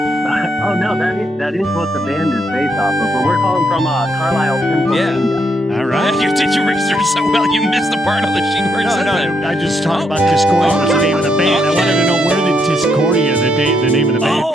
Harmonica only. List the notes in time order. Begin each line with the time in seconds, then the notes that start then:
Already playing: F#5
1.63 D5
2.06 E5
2.49 F#5
2.70 G5
3.24 B5
3.54 B5
3.78 A5
4.06 G5
4.62 F#5
4.86 E5
5.90 D5
6.20 F#5
6.74 G5
6.96 B5
7.51 A5
7.65 F#5
7.79 G5